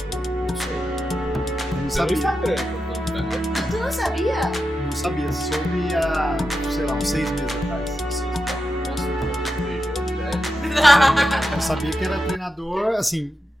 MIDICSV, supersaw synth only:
0, 0, Header, 1, 2, 480
1, 0, Start_track
1, 0, Key_signature, 2, "minor"
1, 0, Tempo, 491803
1, 118, Time_signature, 4, 2, 24, 8
1, 12059, End_track
2, 0, Start_track
2, 0, Title_t, "Supersaw synth"
2, 0, Program_c, 0, 81
2, 117, Note_on_c, 0, 66, 105
2, 982, Note_off_c, 0, 66, 0
2, 1078, Note_on_c, 0, 69, 101
2, 1942, Note_off_c, 0, 69, 0
2, 2037, Note_on_c, 0, 66, 91
2, 2470, Note_off_c, 0, 66, 0
2, 2518, Note_on_c, 0, 64, 104
2, 3862, Note_off_c, 0, 64, 0
2, 3958, Note_on_c, 0, 69, 102
2, 4822, Note_off_c, 0, 69, 0
2, 4918, Note_on_c, 0, 66, 100
2, 5782, Note_off_c, 0, 66, 0
2, 5877, Note_on_c, 0, 64, 92
2, 6310, Note_off_c, 0, 64, 0
2, 6358, Note_on_c, 0, 62, 106
2, 7702, Note_off_c, 0, 62, 0
2, 7797, Note_on_c, 0, 66, 105
2, 8662, Note_off_c, 0, 66, 0
2, 8757, Note_on_c, 0, 69, 100
2, 9621, Note_off_c, 0, 69, 0
2, 9717, Note_on_c, 0, 66, 93
2, 10150, Note_off_c, 0, 66, 0
2, 10197, Note_on_c, 0, 64, 104
2, 11542, Note_off_c, 0, 64, 0
2, 11638, Note_on_c, 0, 69, 108
2, 12059, Note_off_c, 0, 69, 0
2, 12059, End_track
0, 0, End_of_file